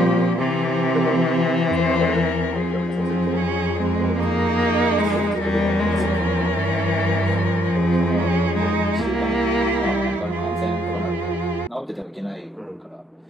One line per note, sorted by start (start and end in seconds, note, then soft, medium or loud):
0.00 0.41 A#2 medium
0.00 0.38 F3 medium
0.00 0.40 C4 medium
0.00 0.40 G4 medium
0.39 1.72 C3 medium
0.39 2.56 E3 loud
0.39 2.73 C4 medium
0.39 1.60 G4 medium
1.69 2.77 E2 soft
1.69 2.14 C5 medium
2.13 2.57 A#4 medium
2.55 3.81 F3 medium
2.55 2.94 G#4 soft
2.95 5.36 F2 medium
2.95 3.38 C4 medium
2.95 4.14 G#4 medium
3.36 3.79 C#4 medium
3.77 4.18 G#3 medium
3.77 4.20 C4 medium
4.19 5.01 A#3 medium
4.19 5.42 D#4 medium
4.19 5.37 G#4 medium
4.99 5.38 G#3 medium
5.39 6.58 E2 medium
5.39 5.81 G3 loud
5.39 7.78 C#4 medium
5.39 7.77 A#4 medium
5.80 6.00 G#3 medium
5.99 6.19 G3 medium
6.18 6.54 F3 medium
6.55 7.75 G2 medium
6.55 7.35 E3 medium
7.34 8.57 F3 medium
7.75 9.02 F2 medium
7.75 8.20 C4 medium
7.75 9.02 G#4 medium
8.18 8.57 C#4 medium
8.55 9.00 G#3 medium
8.55 9.01 D#4 medium
8.99 10.30 C2 medium
8.99 9.87 A#3 medium
8.99 10.32 E4 medium
8.99 10.32 G4 medium
9.85 10.30 G3 medium
10.30 11.67 F2 soft
10.30 11.67 F3 medium
10.30 11.67 F4 soft
10.30 11.67 G#4 soft